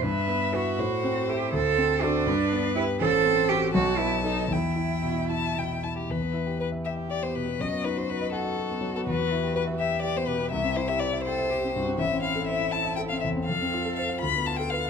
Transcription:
<<
  \new Staff \with { instrumentName = "Violin" } { \time 6/8 \key e \minor \tempo 4. = 81 e''4. c''4. | c''4. b'4. | c''4. a''4. | g''4. a''8 g''8 a''16 g'16 |
b'4 b'8 e''8 d''16 c''16 b'8 | dis''8 b'16 c''16 b'8 a'4~ a'16 a'16 | b'4 b'8 e''8 d''16 c''16 b'8 | e''8 c''16 e''16 d''8 c''4~ c''16 r16 |
\key a \minor e''8 f''8 e''8 a''8 g''16 f''16 e''8 | f''4 f''8 b''8 a''16 g''16 f''8 | }
  \new Staff \with { instrumentName = "Cello" } { \time 6/8 \key e \minor b'4 fis'4. g'8 | a'4 d'4. e'8 | a'4 g'8 fis'8 e'8 dis'8 | e'2~ e'8 r8 |
r4. g'4. | fis'4. fis'4.~ | fis'4. g'4. | e'4. a'8 g'8 fis'8 |
\key a \minor e'2. | a'4. f'4. | }
  \new Staff \with { instrumentName = "Grand piano" } { \time 6/8 \key e \minor g,8 b8 <e' b'>8 a,8 c'8 <e' a'>8 | d,8 c'8 <fis' a'>8 g,8 b8 <g' b'>8 | a,,8 c'8 <fis' a'>8 b,,8 b8 <dis' a'>8 | e,8 e'8 b,8 e'8 b,8 e'8 |
e,16 b16 e'16 g'16 b'16 e''16 g''16 e''16 g'16 b16 b,16 b16 | fis,16 b16 dis'16 fis'16 b'16 dis''16 fis''16 dis''16 fis'16 b16 fis16 b16 | e,16 b16 e'16 g'16 b'16 e''16 g''16 e''16 g'16 b16 b,16 b16 | c,16 c'16 e'16 g'16 c''16 e''16 g''16 e''16 g'16 c'16 g,16 c'16 |
\key a \minor a,,16 c'16 e'16 a'16 c''16 e''16 a''16 e''16 a'16 c'16 e,16 c'16 | f,16 c'16 f'16 a'16 c''16 f''16 d,16 b16 f'16 a'16 b'16 f''16 | }
>>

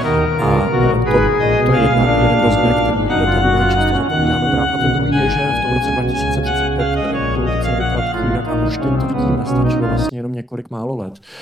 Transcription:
<<
  \new Staff \with { instrumentName = "Pipe organ" } { \time 6/8 \key dis \phrygian \tempo 4. = 59 << { ais'4. b'8 dis''8 eis''8~ | eis''4. fis''4. | fis''4. gis''4. | gis''8 fis''8 eis''16 dis''16 cis''8 dis''16 eis''16 fis''16 eis''16 |
r2. | } \\ { dis'8 eis'8 fis'8 gis'4. | d'4. dis'16 eis'16 fis'16 eis'16 dis'16 cis'16 | r2. | r2. |
f'8 ees'8 cis'16 c'16 b8 cis'16 dis'16 eis'16 dis'16 | } >> }
  \new Staff \with { instrumentName = "Pipe organ" } { \clef bass \time 6/8 \key dis \phrygian <dis, dis>8 <cis, cis>8 <b,, b,>16 <ais,, ais,>16 <gis,, gis,>8 <ais,, ais,>16 <b,, b,>16 <cis, cis>16 <b,, b,>16 | <ais,, ais,>8 <gis,, gis,>16 <b,, b,>16 <ais,, ais,>16 <gis,, gis,>16 <fis,, fis,>4. | <dis, dis>8 <cis, cis>8 <b,, b,>16 <ais,, ais,>16 <gis,, gis,>8 <ais,, ais,>16 <b,, b,>16 <cis, cis>16 <b,, b,>16 | <cis, cis>4. <ais,, ais,>4. |
<a,, a,>8 <ais,, ais,>8 <c, c>8 <cis, cis>8 <b,, b,>8 <ais,, ais,>8 | }
>>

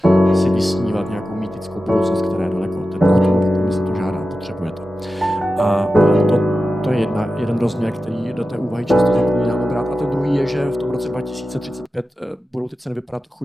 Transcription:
<<
  \new Staff \with { instrumentName = "Upright piano" } { \time 4/4 \key fis \minor \tempo 4 = 81 << { r1 | r2. a''16 fis''16 d''8 | r1 | r1 | } \\ { <fis e' a' cis''>2~ <fis e' a' cis''>8 <fis e' a' cis''>4. | <fis d' a' b'>1 | <fis d' gis' b'>1 | <fis d' a' b'>1 | } >> }
  \new Staff \with { instrumentName = "Upright piano" } { \clef bass \time 4/4 \key fis \minor <fis,, fis,>1 | <fis,, fis,>1 | <gis,, gis,>1 | <b,, b,>1 | }
>>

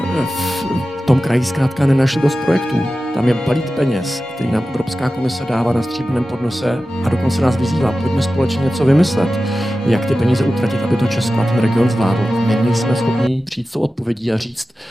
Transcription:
<<
  \new Staff \with { instrumentName = "Violin" } { \time 6/8 \key fis \major \tempo 4. = 56 ais''4. r4. | gis''4 fis''8 eis''8 dis''8 eis''8 | fis''2~ fis''8 r8 | ais''16 fis''16 ais''16 fis''16 ais''16 fis''16 ais''16 fis''16 ais''16 fis''16 ais''16 fis''16 |
gis''16 eis''16 gis''16 eis''16 gis''16 eis''16 gis''16 eis''16 gis''16 eis''16 gis''16 eis''16 | ais''16 fis''16 ais''16 fis''16 ais''16 fis''16 ais''16 fis''16 ais''16 fis''16 ais''16 fis''16 | }
  \new Staff \with { instrumentName = "Violin" } { \time 6/8 \key fis \major ais'8 ais'8 ais'8 ais'8 ais'8 ais'8 | ais'8 ais'8 ais'8 b'8 b'8 b'8 | ais'8 ais'8 ais'8 ais'8 ais'8 ais'8 | ais'16 cis''16 ais'16 cis''16 ais'16 cis''16 ais'16 cis''16 ais'16 cis''16 ais'16 cis''16 |
b'16 cis''16 b'16 cis''16 b'16 cis''16 b'16 cis''16 b'16 cis''16 b'16 cis''16 | ais'16 cis''16 ais'16 cis''16 ais'16 cis''16 ais'16 cis''16 ais'16 cis''16 ais'16 cis''16 | }
  \new Staff \with { instrumentName = "Viola" } { \time 6/8 \key fis \major cis'8 cis'8 cis'8 cis'8 cis'8 cis'8 | dis'8 dis'8 dis'8 cis'8 cis'8 cis'8 | cis'8 cis'8 cis'8 dis'8 cis'8 dis'8 | ais16 cis'16 ais16 cis'16 ais16 cis'16 ais16 cis'16 ais16 cis'16 ais16 cis'16 |
b16 cis'16 b16 cis'16 b16 cis'16 b16 cis'16 b16 cis'16 b16 cis'16 | ais16 cis'16 ais16 cis'16 ais16 cis'16 ais16 cis'16 ais16 cis'16 ais16 cis'16 | }
  \new Staff \with { instrumentName = "Cello" } { \clef bass \time 6/8 \key fis \major fis,8 fis,8 fis,8 fis,8 fis,8 fis,8 | b,8 b,8 b,8 cis8 cis8 cis8 | fis,8 fis,8 fis,8 fis,8 fis,8 fis,8 | fis,4. fis,4. |
gis,4. gis,4. | ais,4. ais,4. | }
>>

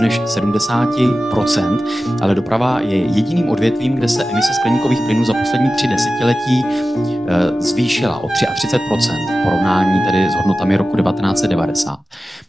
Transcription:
<<
  \new Staff \with { instrumentName = "Harmonica" } { \time 12/8 \key bes \mixolydian \tempo 4. = 61 des''8 d''2. r2 r8 | r8 g''8 bes''4 g''8 aes''2 r4. | r8 g''8 bes''4 g''8 aes''2 r4. | }
  \new Staff \with { instrumentName = "Steel-string acoustic guitar" } { \time 12/8 \key bes \mixolydian << { aes'4 d'8 f'8 d'8 f'8 aes'4 d'8 f'8 d'8 f'8 | f'16 aes'8. d'8 f'8 d'8 f'8 aes'4 d'8 f'8 d'8 f'8 | aes'4 d'8 f'8 d'8 f'8 aes'4 d'8 f'8 d'8 f'8 | } \\ { bes,4 r8 bes,4 r8 bes,4 r8 bes,4 r8 | bes,4 r8 bes,4 r8 bes,4 r8 bes,4 r8 | bes,4 r8 bes,4 r8 bes,4 r8 bes,4 r8 | } >> }
>>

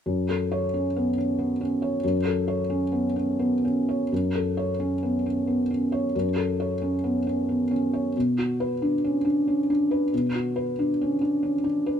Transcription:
\new Staff \with { instrumentName = "Felt piano" } { \time 3/4 \key fis \minor \tempo 4 = 90 << { \tuplet 3/2 { r4 cis''8 } r2 | r2. | \tuplet 3/2 { r4 cis''8 } r2 | r2. |
\tuplet 3/2 { r4 b'8 } r2 | r2. | } \\ { \tuplet 3/2 { fis,8 a'4 cis'8 b8 cis'8 b8 cis'8 cis''8 } | \tuplet 3/2 { fis,8 a'8 cis''8 cis'8 b8 cis'8 b8 cis'8 cis''8 } | \tuplet 3/2 { fis,8 a'4 cis'8 b8 cis'8 b8 cis'8 cis''8 } | \tuplet 3/2 { fis,8 a'8 cis''8 cis'8 b8 cis'8 b8 cis'8 cis''8 } |
\tuplet 3/2 { b,8 fis'4 d'8 cis'8 d'8 cis'8 d'8 b'8 } | \tuplet 3/2 { b,8 fis'8 b'8 d'8 cis'8 d'8 cis'8 d'8 b'8 } | } >> }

